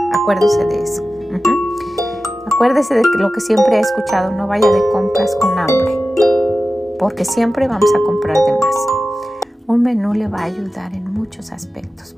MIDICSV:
0, 0, Header, 1, 2, 480
1, 0, Start_track
1, 0, Key_signature, -4, "minor"
1, 0, Tempo, 530504
1, 1319, Time_signature, 3, 2, 24, 8
1, 8533, End_track
2, 0, Start_track
2, 0, Title_t, "Music box"
2, 0, Program_c, 0, 10
2, 0, Note_on_c, 0, 65, 68
2, 0, Note_on_c, 0, 80, 99
2, 117, Note_off_c, 0, 80, 0
2, 126, Note_on_c, 0, 84, 89
2, 350, Note_off_c, 0, 65, 0
2, 372, Note_on_c, 0, 68, 51
2, 375, Note_on_c, 0, 77, 55
2, 585, Note_off_c, 0, 84, 0
2, 1286, Note_off_c, 0, 68, 0
2, 1287, Note_off_c, 0, 77, 0
2, 1309, Note_on_c, 0, 65, 67
2, 1312, Note_on_c, 0, 85, 113
2, 1779, Note_off_c, 0, 65, 0
2, 1792, Note_on_c, 0, 70, 54
2, 1798, Note_on_c, 0, 77, 58
2, 2004, Note_off_c, 0, 85, 0
2, 2033, Note_on_c, 0, 87, 111
2, 2264, Note_off_c, 0, 87, 0
2, 2273, Note_on_c, 0, 85, 104
2, 2713, Note_off_c, 0, 70, 0
2, 2717, Note_off_c, 0, 77, 0
2, 2732, Note_off_c, 0, 85, 0
2, 2749, Note_on_c, 0, 65, 70
2, 2751, Note_on_c, 0, 89, 114
2, 3214, Note_off_c, 0, 65, 0
2, 3231, Note_on_c, 0, 72, 52
2, 3237, Note_on_c, 0, 80, 59
2, 3440, Note_off_c, 0, 89, 0
2, 3467, Note_on_c, 0, 91, 110
2, 3698, Note_off_c, 0, 91, 0
2, 3702, Note_on_c, 0, 82, 105
2, 4153, Note_off_c, 0, 72, 0
2, 4156, Note_off_c, 0, 80, 0
2, 4166, Note_off_c, 0, 82, 0
2, 4182, Note_on_c, 0, 72, 43
2, 4183, Note_on_c, 0, 68, 67
2, 4184, Note_on_c, 0, 84, 82
2, 4190, Note_on_c, 0, 77, 50
2, 4629, Note_off_c, 0, 72, 0
2, 4633, Note_off_c, 0, 77, 0
2, 4651, Note_off_c, 0, 68, 0
2, 4661, Note_on_c, 0, 70, 61
2, 4663, Note_on_c, 0, 73, 46
2, 4668, Note_on_c, 0, 77, 46
2, 4878, Note_off_c, 0, 84, 0
2, 4898, Note_on_c, 0, 85, 96
2, 5111, Note_off_c, 0, 73, 0
2, 5114, Note_off_c, 0, 77, 0
2, 5132, Note_off_c, 0, 70, 0
2, 5135, Note_off_c, 0, 85, 0
2, 5141, Note_on_c, 0, 60, 55
2, 5142, Note_on_c, 0, 70, 42
2, 5144, Note_on_c, 0, 76, 83
2, 5151, Note_on_c, 0, 72, 39
2, 5582, Note_on_c, 0, 65, 44
2, 5592, Note_on_c, 0, 68, 36
2, 5593, Note_off_c, 0, 70, 0
2, 5597, Note_off_c, 0, 72, 0
2, 5609, Note_on_c, 0, 72, 38
2, 5610, Note_off_c, 0, 76, 0
2, 5614, Note_off_c, 0, 60, 0
2, 5625, Note_on_c, 0, 77, 76
2, 6559, Note_off_c, 0, 77, 0
2, 6590, Note_on_c, 0, 82, 78
2, 7021, Note_off_c, 0, 65, 0
2, 7026, Note_off_c, 0, 68, 0
2, 7035, Note_off_c, 0, 72, 0
2, 7059, Note_off_c, 0, 82, 0
2, 7072, Note_on_c, 0, 68, 58
2, 7072, Note_on_c, 0, 84, 83
2, 7544, Note_off_c, 0, 68, 0
2, 7554, Note_on_c, 0, 72, 43
2, 7558, Note_on_c, 0, 80, 50
2, 7770, Note_off_c, 0, 84, 0
2, 7800, Note_on_c, 0, 85, 90
2, 7922, Note_off_c, 0, 85, 0
2, 7925, Note_on_c, 0, 82, 74
2, 8036, Note_on_c, 0, 84, 82
2, 8045, Note_off_c, 0, 82, 0
2, 8483, Note_off_c, 0, 72, 0
2, 8485, Note_off_c, 0, 80, 0
2, 8501, Note_off_c, 0, 84, 0
2, 8533, End_track
0, 0, End_of_file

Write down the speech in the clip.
Acuérdese de eso. Acuérdese de lo que siempre he escuchado, no vaya de compras con hambre, porque siempre vamos a comprar de más. Un menú le va a ayudar en muchos aspectos.